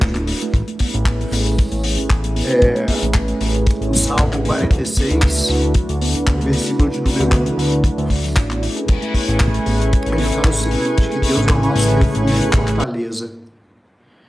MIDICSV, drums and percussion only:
0, 0, Header, 1, 2, 480
1, 0, Start_track
1, 0, Key_signature, 3, "major"
1, 0, Tempo, 521739
1, 495, Time_signature, 4, 2, 24, 8
1, 11814, End_track
2, 0, Start_track
2, 0, Title_t, "Drums"
2, 15, Note_on_c, 9, 36, 122
2, 17, Note_on_c, 9, 42, 94
2, 19, Note_on_c, 9, 39, 106
2, 107, Note_off_c, 9, 36, 0
2, 109, Note_off_c, 9, 42, 0
2, 111, Note_off_c, 9, 39, 0
2, 136, Note_on_c, 9, 39, 37
2, 142, Note_on_c, 9, 42, 58
2, 228, Note_off_c, 9, 39, 0
2, 234, Note_off_c, 9, 42, 0
2, 252, Note_on_c, 9, 46, 102
2, 344, Note_off_c, 9, 46, 0
2, 382, Note_on_c, 9, 42, 56
2, 474, Note_off_c, 9, 42, 0
2, 493, Note_on_c, 9, 36, 107
2, 500, Note_on_c, 9, 42, 81
2, 585, Note_off_c, 9, 36, 0
2, 592, Note_off_c, 9, 42, 0
2, 624, Note_on_c, 9, 42, 48
2, 716, Note_off_c, 9, 42, 0
2, 729, Note_on_c, 9, 46, 110
2, 739, Note_on_c, 9, 36, 65
2, 821, Note_off_c, 9, 46, 0
2, 831, Note_off_c, 9, 36, 0
2, 863, Note_on_c, 9, 42, 46
2, 955, Note_off_c, 9, 42, 0
2, 971, Note_on_c, 9, 36, 120
2, 972, Note_on_c, 9, 42, 89
2, 976, Note_on_c, 9, 39, 108
2, 1063, Note_off_c, 9, 36, 0
2, 1064, Note_off_c, 9, 42, 0
2, 1068, Note_off_c, 9, 39, 0
2, 1113, Note_on_c, 9, 42, 48
2, 1205, Note_off_c, 9, 42, 0
2, 1218, Note_on_c, 9, 46, 103
2, 1310, Note_off_c, 9, 46, 0
2, 1348, Note_on_c, 9, 42, 49
2, 1440, Note_off_c, 9, 42, 0
2, 1458, Note_on_c, 9, 42, 95
2, 1462, Note_on_c, 9, 36, 103
2, 1550, Note_off_c, 9, 42, 0
2, 1554, Note_off_c, 9, 36, 0
2, 1580, Note_on_c, 9, 42, 55
2, 1672, Note_off_c, 9, 42, 0
2, 1689, Note_on_c, 9, 46, 106
2, 1781, Note_off_c, 9, 46, 0
2, 1825, Note_on_c, 9, 42, 48
2, 1917, Note_off_c, 9, 42, 0
2, 1933, Note_on_c, 9, 39, 100
2, 1934, Note_on_c, 9, 42, 85
2, 1935, Note_on_c, 9, 36, 104
2, 2025, Note_off_c, 9, 39, 0
2, 2026, Note_off_c, 9, 42, 0
2, 2027, Note_off_c, 9, 36, 0
2, 2061, Note_on_c, 9, 42, 55
2, 2153, Note_off_c, 9, 42, 0
2, 2174, Note_on_c, 9, 46, 97
2, 2266, Note_off_c, 9, 46, 0
2, 2300, Note_on_c, 9, 42, 51
2, 2392, Note_off_c, 9, 42, 0
2, 2409, Note_on_c, 9, 42, 94
2, 2412, Note_on_c, 9, 36, 111
2, 2501, Note_off_c, 9, 42, 0
2, 2504, Note_off_c, 9, 36, 0
2, 2539, Note_on_c, 9, 42, 50
2, 2631, Note_off_c, 9, 42, 0
2, 2649, Note_on_c, 9, 46, 110
2, 2652, Note_on_c, 9, 36, 57
2, 2741, Note_off_c, 9, 46, 0
2, 2744, Note_off_c, 9, 36, 0
2, 2786, Note_on_c, 9, 42, 50
2, 2878, Note_off_c, 9, 42, 0
2, 2891, Note_on_c, 9, 39, 105
2, 2892, Note_on_c, 9, 42, 97
2, 2896, Note_on_c, 9, 36, 107
2, 2983, Note_off_c, 9, 39, 0
2, 2984, Note_off_c, 9, 42, 0
2, 2988, Note_off_c, 9, 36, 0
2, 3019, Note_on_c, 9, 42, 52
2, 3111, Note_off_c, 9, 42, 0
2, 3134, Note_on_c, 9, 46, 98
2, 3226, Note_off_c, 9, 46, 0
2, 3260, Note_on_c, 9, 42, 51
2, 3352, Note_off_c, 9, 42, 0
2, 3372, Note_on_c, 9, 42, 91
2, 3377, Note_on_c, 9, 36, 103
2, 3464, Note_off_c, 9, 42, 0
2, 3469, Note_off_c, 9, 36, 0
2, 3512, Note_on_c, 9, 42, 52
2, 3604, Note_off_c, 9, 42, 0
2, 3618, Note_on_c, 9, 46, 99
2, 3710, Note_off_c, 9, 46, 0
2, 3747, Note_on_c, 9, 42, 58
2, 3839, Note_off_c, 9, 42, 0
2, 3849, Note_on_c, 9, 39, 106
2, 3852, Note_on_c, 9, 42, 102
2, 3855, Note_on_c, 9, 36, 118
2, 3941, Note_off_c, 9, 39, 0
2, 3944, Note_off_c, 9, 42, 0
2, 3947, Note_off_c, 9, 36, 0
2, 3981, Note_on_c, 9, 39, 37
2, 3984, Note_on_c, 9, 42, 58
2, 4073, Note_off_c, 9, 39, 0
2, 4076, Note_off_c, 9, 42, 0
2, 4095, Note_on_c, 9, 46, 88
2, 4187, Note_off_c, 9, 46, 0
2, 4223, Note_on_c, 9, 42, 53
2, 4315, Note_off_c, 9, 42, 0
2, 4331, Note_on_c, 9, 36, 96
2, 4331, Note_on_c, 9, 42, 90
2, 4423, Note_off_c, 9, 36, 0
2, 4423, Note_off_c, 9, 42, 0
2, 4460, Note_on_c, 9, 42, 54
2, 4552, Note_off_c, 9, 42, 0
2, 4573, Note_on_c, 9, 46, 108
2, 4574, Note_on_c, 9, 36, 62
2, 4665, Note_off_c, 9, 46, 0
2, 4666, Note_off_c, 9, 36, 0
2, 4696, Note_on_c, 9, 42, 53
2, 4788, Note_off_c, 9, 42, 0
2, 4802, Note_on_c, 9, 39, 112
2, 4810, Note_on_c, 9, 42, 89
2, 4812, Note_on_c, 9, 36, 121
2, 4894, Note_off_c, 9, 39, 0
2, 4902, Note_off_c, 9, 42, 0
2, 4904, Note_off_c, 9, 36, 0
2, 4936, Note_on_c, 9, 42, 59
2, 5028, Note_off_c, 9, 42, 0
2, 5045, Note_on_c, 9, 46, 94
2, 5137, Note_off_c, 9, 46, 0
2, 5178, Note_on_c, 9, 42, 52
2, 5270, Note_off_c, 9, 42, 0
2, 5284, Note_on_c, 9, 42, 102
2, 5291, Note_on_c, 9, 36, 101
2, 5376, Note_off_c, 9, 42, 0
2, 5383, Note_off_c, 9, 36, 0
2, 5420, Note_on_c, 9, 42, 56
2, 5512, Note_off_c, 9, 42, 0
2, 5533, Note_on_c, 9, 46, 102
2, 5625, Note_off_c, 9, 46, 0
2, 5660, Note_on_c, 9, 42, 49
2, 5752, Note_off_c, 9, 42, 0
2, 5771, Note_on_c, 9, 39, 108
2, 5772, Note_on_c, 9, 42, 104
2, 5773, Note_on_c, 9, 36, 110
2, 5863, Note_off_c, 9, 39, 0
2, 5864, Note_off_c, 9, 42, 0
2, 5865, Note_off_c, 9, 36, 0
2, 5899, Note_on_c, 9, 42, 62
2, 5991, Note_off_c, 9, 42, 0
2, 6007, Note_on_c, 9, 46, 98
2, 6099, Note_off_c, 9, 46, 0
2, 6138, Note_on_c, 9, 42, 54
2, 6230, Note_off_c, 9, 42, 0
2, 6252, Note_on_c, 9, 36, 101
2, 6254, Note_on_c, 9, 42, 102
2, 6344, Note_off_c, 9, 36, 0
2, 6346, Note_off_c, 9, 42, 0
2, 6383, Note_on_c, 9, 42, 50
2, 6475, Note_off_c, 9, 42, 0
2, 6492, Note_on_c, 9, 46, 109
2, 6493, Note_on_c, 9, 36, 60
2, 6584, Note_off_c, 9, 46, 0
2, 6585, Note_off_c, 9, 36, 0
2, 6629, Note_on_c, 9, 42, 52
2, 6721, Note_off_c, 9, 42, 0
2, 6732, Note_on_c, 9, 39, 105
2, 6734, Note_on_c, 9, 36, 105
2, 6745, Note_on_c, 9, 42, 103
2, 6824, Note_off_c, 9, 39, 0
2, 6826, Note_off_c, 9, 36, 0
2, 6837, Note_off_c, 9, 42, 0
2, 6865, Note_on_c, 9, 42, 57
2, 6957, Note_off_c, 9, 42, 0
2, 6983, Note_on_c, 9, 46, 94
2, 7075, Note_off_c, 9, 46, 0
2, 7103, Note_on_c, 9, 42, 57
2, 7195, Note_off_c, 9, 42, 0
2, 7211, Note_on_c, 9, 36, 101
2, 7216, Note_on_c, 9, 42, 98
2, 7303, Note_off_c, 9, 36, 0
2, 7308, Note_off_c, 9, 42, 0
2, 7344, Note_on_c, 9, 42, 48
2, 7436, Note_off_c, 9, 42, 0
2, 7453, Note_on_c, 9, 36, 58
2, 7456, Note_on_c, 9, 46, 99
2, 7545, Note_off_c, 9, 36, 0
2, 7548, Note_off_c, 9, 46, 0
2, 7582, Note_on_c, 9, 42, 57
2, 7674, Note_off_c, 9, 42, 0
2, 7695, Note_on_c, 9, 39, 109
2, 7698, Note_on_c, 9, 36, 121
2, 7700, Note_on_c, 9, 42, 105
2, 7787, Note_off_c, 9, 39, 0
2, 7790, Note_off_c, 9, 36, 0
2, 7792, Note_off_c, 9, 42, 0
2, 7825, Note_on_c, 9, 39, 36
2, 7831, Note_on_c, 9, 42, 56
2, 7917, Note_off_c, 9, 39, 0
2, 7923, Note_off_c, 9, 42, 0
2, 7938, Note_on_c, 9, 46, 87
2, 8030, Note_off_c, 9, 46, 0
2, 8069, Note_on_c, 9, 42, 59
2, 8161, Note_off_c, 9, 42, 0
2, 8173, Note_on_c, 9, 42, 88
2, 8179, Note_on_c, 9, 36, 108
2, 8183, Note_on_c, 9, 49, 70
2, 8265, Note_off_c, 9, 42, 0
2, 8271, Note_off_c, 9, 36, 0
2, 8275, Note_off_c, 9, 49, 0
2, 8301, Note_on_c, 9, 42, 56
2, 8393, Note_off_c, 9, 42, 0
2, 8412, Note_on_c, 9, 36, 62
2, 8415, Note_on_c, 9, 46, 107
2, 8504, Note_off_c, 9, 36, 0
2, 8507, Note_off_c, 9, 46, 0
2, 8545, Note_on_c, 9, 42, 51
2, 8637, Note_off_c, 9, 42, 0
2, 8647, Note_on_c, 9, 39, 120
2, 8653, Note_on_c, 9, 36, 127
2, 8657, Note_on_c, 9, 42, 92
2, 8739, Note_off_c, 9, 39, 0
2, 8745, Note_off_c, 9, 36, 0
2, 8749, Note_off_c, 9, 42, 0
2, 8779, Note_on_c, 9, 42, 59
2, 8871, Note_off_c, 9, 42, 0
2, 8889, Note_on_c, 9, 46, 86
2, 8981, Note_off_c, 9, 46, 0
2, 9031, Note_on_c, 9, 42, 56
2, 9123, Note_off_c, 9, 42, 0
2, 9135, Note_on_c, 9, 42, 106
2, 9139, Note_on_c, 9, 36, 108
2, 9227, Note_off_c, 9, 42, 0
2, 9231, Note_off_c, 9, 36, 0
2, 9259, Note_on_c, 9, 42, 53
2, 9351, Note_off_c, 9, 42, 0
2, 9367, Note_on_c, 9, 46, 102
2, 9459, Note_off_c, 9, 46, 0
2, 9497, Note_on_c, 9, 42, 49
2, 9589, Note_off_c, 9, 42, 0
2, 9608, Note_on_c, 9, 36, 125
2, 9608, Note_on_c, 9, 42, 93
2, 9610, Note_on_c, 9, 39, 127
2, 9700, Note_off_c, 9, 36, 0
2, 9700, Note_off_c, 9, 42, 0
2, 9702, Note_off_c, 9, 39, 0
2, 9745, Note_on_c, 9, 42, 58
2, 9837, Note_off_c, 9, 42, 0
2, 9853, Note_on_c, 9, 46, 91
2, 9945, Note_off_c, 9, 46, 0
2, 9983, Note_on_c, 9, 42, 55
2, 10075, Note_off_c, 9, 42, 0
2, 10098, Note_on_c, 9, 42, 102
2, 10104, Note_on_c, 9, 36, 108
2, 10190, Note_off_c, 9, 42, 0
2, 10196, Note_off_c, 9, 36, 0
2, 10227, Note_on_c, 9, 42, 53
2, 10319, Note_off_c, 9, 42, 0
2, 10325, Note_on_c, 9, 36, 60
2, 10332, Note_on_c, 9, 46, 120
2, 10417, Note_off_c, 9, 36, 0
2, 10424, Note_off_c, 9, 46, 0
2, 10465, Note_on_c, 9, 42, 49
2, 10557, Note_off_c, 9, 42, 0
2, 10567, Note_on_c, 9, 39, 108
2, 10575, Note_on_c, 9, 42, 93
2, 10578, Note_on_c, 9, 36, 121
2, 10659, Note_off_c, 9, 39, 0
2, 10667, Note_off_c, 9, 42, 0
2, 10670, Note_off_c, 9, 36, 0
2, 10701, Note_on_c, 9, 42, 50
2, 10793, Note_off_c, 9, 42, 0
2, 10816, Note_on_c, 9, 46, 99
2, 10908, Note_off_c, 9, 46, 0
2, 10944, Note_on_c, 9, 42, 51
2, 11036, Note_off_c, 9, 42, 0
2, 11053, Note_on_c, 9, 36, 118
2, 11059, Note_on_c, 9, 42, 94
2, 11145, Note_off_c, 9, 36, 0
2, 11151, Note_off_c, 9, 42, 0
2, 11177, Note_on_c, 9, 42, 58
2, 11269, Note_off_c, 9, 42, 0
2, 11292, Note_on_c, 9, 46, 106
2, 11384, Note_off_c, 9, 46, 0
2, 11426, Note_on_c, 9, 42, 58
2, 11518, Note_off_c, 9, 42, 0
2, 11527, Note_on_c, 9, 39, 116
2, 11536, Note_on_c, 9, 36, 119
2, 11536, Note_on_c, 9, 42, 105
2, 11619, Note_off_c, 9, 39, 0
2, 11628, Note_off_c, 9, 36, 0
2, 11628, Note_off_c, 9, 42, 0
2, 11661, Note_on_c, 9, 39, 39
2, 11663, Note_on_c, 9, 42, 63
2, 11753, Note_off_c, 9, 39, 0
2, 11755, Note_off_c, 9, 42, 0
2, 11775, Note_on_c, 9, 46, 107
2, 11814, Note_off_c, 9, 46, 0
2, 11814, End_track
0, 0, End_of_file